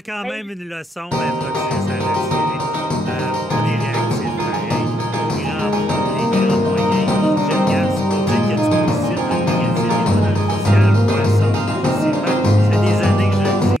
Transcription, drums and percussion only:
1.11 pandeiro medium
1.27 pandeiro soft
1.41 pandeiro soft
1.55 pandeiro medium
1.71 pandeiro medium
1.87 pandeiro soft
2.00 pandeiro medium
2.14 pandeiro medium
2.31 pandeiro medium
2.47 pandeiro soft
2.60 pandeiro medium
2.74 pandeiro medium
2.90 pandeiro medium
3.06 pandeiro soft
3.19 pandeiro soft
3.34 pandeiro soft
3.50 pandeiro medium
3.67 pandeiro soft
3.80 pandeiro soft
3.94 pandeiro medium
4.11 pandeiro medium
4.27 pandeiro soft
4.40 pandeiro medium
4.54 pandeiro medium
4.70 pandeiro medium
4.87 pandeiro soft
5.00 pandeiro medium
5.14 pandeiro medium
5.30 pandeiro medium
5.46 pandeiro soft
5.59 pandeiro soft
5.73 pandeiro medium
5.89 pandeiro medium
6.05 pandeiro soft
6.18 pandeiro soft
6.33 pandeiro medium
6.50 pandeiro medium
6.65 pandeiro soft
6.77 pandeiro medium
6.92 pandeiro medium
7.08 pandeiro medium
7.23 pandeiro soft
7.37 pandeiro medium
7.51 pandeiro medium
7.67 pandeiro medium
7.83 pandeiro soft
7.97 pandeiro soft
8.11 pandeiro medium
8.27 pandeiro medium
8.43 pandeiro soft
8.57 pandeiro soft
8.71 pandeiro medium
8.88 pandeiro medium
9.04 pandeiro soft
9.17 pandeiro medium
9.31 pandeiro medium
9.47 pandeiro medium
9.64 pandeiro soft
9.76 pandeiro medium
9.90 pandeiro medium
10.06 pandeiro medium
10.22 pandeiro soft
10.35 pandeiro soft
10.50 pandeiro medium
10.65 pandeiro medium
10.81 pandeiro soft
10.94 pandeiro soft
11.08 pandeiro medium
11.24 pandeiro medium
11.41 pandeiro soft
11.54 pandeiro medium
11.68 pandeiro medium
11.84 pandeiro medium
12.00 pandeiro soft
12.13 pandeiro medium
12.27 pandeiro medium
12.44 pandeiro medium
12.59 pandeiro soft
12.73 pandeiro medium
12.86 pandeiro medium
13.03 pandeiro medium
13.18 pandeiro soft
13.32 pandeiro soft
13.45 pandeiro medium
13.62 pandeiro medium

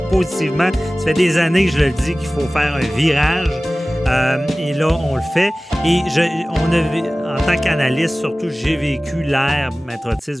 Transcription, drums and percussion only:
0.13 kick medium
0.32 closed hi-hat medium
0.73 kick medium
0.73 closed hi-hat medium
0.73 muted conga medium
1.15 snare loud
1.15 closed hi-hat loud
1.15 high conga medium
1.56 open hi-hat medium
1.56 high conga medium
1.79 kick medium
1.99 kick loud
1.99 closed hi-hat medium
1.99 muted conga soft
2.40 closed hi-hat medium
2.40 muted conga soft
2.82 snare loud
2.82 closed hi-hat medium
2.82 high conga medium
3.23 kick medium
3.23 closed hi-hat medium
3.23 muted conga soft
3.46 kick medium
3.64 closed hi-hat medium
4.06 kick medium
4.06 closed hi-hat medium
4.06 muted conga medium
4.48 snare loud
4.48 closed hi-hat loud
4.48 high conga medium
4.72 snare soft
4.89 kick medium
4.89 open hi-hat medium
4.89 high conga medium
5.72 kick loud
5.72 snare loud
5.72 crash medium
6.56 kick loud
6.56 snare loud
7.40 kick loud
7.40 snare loud
7.40 crash medium
8.64 kick medium
8.64 closed hi-hat medium
8.64 muted conga soft
8.86 closed hi-hat soft
9.06 closed hi-hat medium
9.06 muted conga soft
9.29 closed hi-hat soft
9.48 cross-stick medium
9.48 closed hi-hat medium
9.48 high conga medium
9.71 closed hi-hat soft
9.90 closed hi-hat medium
10.11 kick medium
10.11 closed hi-hat soft

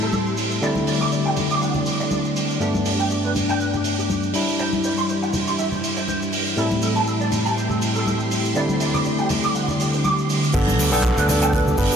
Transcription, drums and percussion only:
0.01 shaker soft
0.12 high conga medium
0.12 shaker medium
0.26 shaker soft
0.37 open hi-hat loud
0.37 high bongo soft
0.37 shaker medium
0.51 shaker soft
0.62 shaker medium
0.75 high conga medium
0.75 shaker soft
0.87 open hi-hat loud
0.87 shaker medium
1.01 shaker soft
1.12 shaker medium
1.26 shaker soft
1.36 open hi-hat loud
1.36 high bongo medium
1.36 high conga medium
1.36 low conga medium
1.36 shaker medium
1.50 open hi-hat medium
1.50 shaker soft
1.62 shaker soft
1.74 low conga medium
1.74 shaker soft
1.86 open hi-hat loud
1.86 shaker medium
2.00 shaker soft
2.11 high conga medium
2.11 shaker medium
2.25 shaker soft
2.36 open hi-hat loud
2.36 shaker medium
2.50 shaker soft
2.61 shaker medium
2.74 high conga medium
2.74 shaker soft
2.85 open hi-hat loud
2.85 shaker medium
2.99 shaker soft
3.10 shaker medium
3.24 shaker soft
3.35 open hi-hat medium
3.35 high bongo medium
3.35 high conga medium
3.35 low conga medium
3.35 shaker medium
3.49 shaker soft
3.60 shaker medium
3.73 low conga medium
3.73 shaker soft
3.84 open hi-hat medium
3.84 shaker medium
3.99 shaker soft
4.10 high conga medium
4.10 shaker medium
4.23 shaker soft
4.33 open hi-hat loud
4.33 high bongo soft
4.33 shaker medium
4.48 shaker medium
4.58 shaker medium
4.72 high conga medium
4.72 shaker soft
4.84 open hi-hat medium
4.84 shaker medium
4.98 shaker soft
5.09 shaker medium
5.23 shaker soft
5.33 open hi-hat medium
5.33 high bongo medium
5.33 low conga medium
5.33 shaker medium
5.47 open hi-hat medium
5.47 shaker soft
5.59 shaker medium
5.72 low conga medium
5.72 shaker soft
5.84 open hi-hat medium
5.84 shaker medium
5.97 shaker soft
6.08 high conga medium
6.08 shaker medium
6.22 shaker soft
6.33 open hi-hat loud
6.33 shaker medium
6.46 shaker medium
6.58 shaker medium
6.71 high conga medium
6.71 shaker soft
6.82 open hi-hat medium
6.82 shaker medium
6.95 shaker soft
7.07 shaker medium
7.21 shaker soft
7.32 open hi-hat medium
7.32 high bongo medium
7.32 low conga medium
7.32 shaker medium
7.46 shaker soft
7.58 shaker medium
7.70 low conga medium
7.70 shaker soft
7.82 open hi-hat loud
7.82 shaker medium
7.95 shaker soft
8.06 high conga medium
8.06 shaker medium
8.20 shaker soft
8.30 open hi-hat medium
8.30 high bongo soft
8.30 shaker medium
8.45 shaker medium
8.55 shaker medium
8.69 high conga medium
8.69 shaker soft
8.80 open hi-hat loud
8.80 shaker medium
8.94 low conga medium
8.94 shaker soft
9.04 high bongo soft
9.04 shaker soft
9.18 shaker soft
9.29 open hi-hat medium
9.29 high bongo medium
9.29 high conga medium
9.29 low conga medium
9.29 shaker medium
9.43 open hi-hat medium
9.43 shaker soft
9.55 shaker medium
9.68 low conga medium
9.68 shaker soft
9.80 open hi-hat medium
9.80 shaker medium
9.93 shaker soft
10.04 high conga medium
10.04 shaker medium
10.18 shaker soft
10.30 open hi-hat medium
10.30 shaker medium
10.44 shaker soft
10.54 kick loud
10.54 closed hi-hat loud
10.54 crash loud
10.54 shaker medium
10.67 high conga medium
10.67 shaker soft
10.79 open hi-hat loud
10.79 shaker medium
10.93 shaker medium
11.03 kick loud
11.03 clap loud
11.03 closed hi-hat medium
11.03 shaker medium
11.17 closed hi-hat medium
11.17 shaker soft
11.28 open hi-hat loud
11.28 high bongo medium
11.28 high conga medium
11.28 low conga medium
11.28 shaker medium
11.42 closed hi-hat medium
11.42 shaker medium
11.53 kick loud
11.53 closed hi-hat loud
11.53 shaker medium
11.67 low conga medium
11.67 shaker soft
11.78 kick medium
11.78 open hi-hat loud
11.78 shaker medium
11.91 closed hi-hat soft
11.91 shaker medium

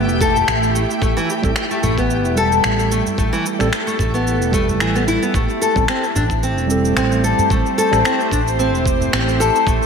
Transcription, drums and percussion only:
0.09 cabasa soft
0.21 kick loud
0.21 cabasa medium
0.36 udu medium
0.36 cabasa soft
0.48 finger snap medium
0.48 cabasa soft
0.63 cabasa soft
0.76 cabasa medium
0.91 cabasa soft
1.02 kick loud
1.02 cabasa soft
1.18 cabasa soft
1.30 cabasa medium
1.44 kick loud
1.44 cabasa soft
1.56 finger snap medium
1.56 cabasa soft
1.71 cabasa soft
1.83 udu medium
1.83 cabasa medium
1.98 kick medium
1.98 cabasa soft
2.10 cabasa soft
2.25 cabasa soft
2.37 cabasa medium
2.52 cabasa soft
2.64 finger snap loud
2.64 cabasa soft
2.79 cabasa soft
2.92 cabasa medium
3.06 udu medium
3.06 cabasa soft
3.18 kick loud
3.18 cabasa soft
3.34 cabasa soft
3.46 cabasa medium
3.60 finger snap soft
3.60 cabasa soft
3.73 finger snap medium
3.73 cabasa soft
3.88 cabasa soft
3.99 kick medium
3.99 udu medium
3.99 cabasa medium
4.15 cabasa soft
4.27 cabasa soft
4.42 cabasa soft
4.53 kick loud
4.53 cabasa medium
4.68 udu medium
4.68 cabasa soft
4.80 finger snap loud
4.80 cabasa soft
4.96 cabasa soft
5.08 cabasa medium
5.23 cabasa soft
5.34 kick loud
5.34 cabasa soft
5.50 cabasa soft
5.62 cabasa medium
5.76 kick loud
5.76 cabasa soft
5.88 finger snap medium
5.88 cabasa soft
6.04 cabasa soft
6.15 udu medium
6.15 cabasa medium
6.30 kick medium
6.30 cabasa soft
6.43 cabasa soft
6.58 cabasa soft
6.70 cabasa medium
6.85 cabasa soft
6.97 finger snap loud
6.97 cabasa soft
7.12 cabasa soft
7.24 cabasa medium
7.38 udu medium
7.38 cabasa soft
7.50 kick loud
7.50 cabasa soft
7.66 cabasa soft
7.79 cabasa medium
7.93 finger snap soft
7.93 cabasa soft
8.05 finger snap medium
8.05 cabasa soft
8.20 cabasa soft
8.31 kick medium
8.31 cabasa medium
8.48 cabasa soft
8.60 cabasa soft
8.75 cabasa soft
8.86 kick loud
8.86 cabasa medium
9.01 udu medium
9.01 cabasa soft
9.13 finger snap loud
9.13 cabasa soft
9.29 cabasa soft
9.41 cabasa medium
9.56 cabasa soft
9.67 kick loud
9.67 cabasa soft

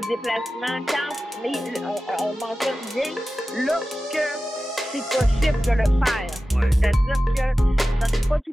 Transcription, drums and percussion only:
0.03 closed hi-hat medium
0.24 closed hi-hat soft
0.36 cross-stick medium
0.46 closed hi-hat medium
0.67 closed hi-hat medium
0.89 snare loud
0.89 clap medium
0.89 closed hi-hat medium
1.11 closed hi-hat soft
1.14 closed hi-hat medium
1.18 closed hi-hat medium
1.32 closed hi-hat medium
1.54 cross-stick soft
1.54 open hi-hat medium
1.66 closed hi-hat soft
1.75 closed hi-hat medium
1.97 closed hi-hat medium
2.09 cross-stick medium
2.19 closed hi-hat medium
2.40 closed hi-hat medium
2.62 snare loud
2.62 clap medium
2.62 closed hi-hat medium
2.83 closed hi-hat medium
2.87 closed hi-hat medium
2.91 closed hi-hat medium
3.05 closed hi-hat medium
3.17 cross-stick medium
3.27 open hi-hat loud
3.38 cross-stick medium
3.38 closed hi-hat soft
3.48 closed hi-hat medium
3.70 closed hi-hat medium
3.82 cross-stick medium
3.91 closed hi-hat medium
4.13 closed hi-hat medium
4.78 snare loud
5.11 snare medium
5.21 kick loud
5.21 closed hi-hat medium
5.42 snare soft
5.42 closed hi-hat medium
5.54 cross-stick medium
5.64 closed hi-hat medium
5.86 kick medium
5.86 closed hi-hat medium
6.07 snare loud
6.07 clap medium
6.07 closed hi-hat medium
6.29 closed hi-hat soft
6.33 closed hi-hat medium
6.36 closed hi-hat medium
6.50 closed hi-hat medium
6.62 cross-stick medium
6.72 kick loud
6.72 open hi-hat medium
6.84 cross-stick medium
6.84 closed hi-hat soft
6.93 kick loud
6.93 closed hi-hat medium
7.15 closed hi-hat medium
7.27 cross-stick medium
7.37 closed hi-hat medium
7.58 kick loud
7.58 closed hi-hat medium
7.80 snare loud
7.80 clap medium
7.80 closed hi-hat medium
8.01 closed hi-hat soft
8.05 closed hi-hat medium
8.08 closed hi-hat medium
8.13 snare soft
8.23 closed hi-hat medium

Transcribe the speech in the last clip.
déplacements. Quand, mais on, on mentionne bien lorsque c'est possible de le faire. C'est-à-dire que ce n'est pas tous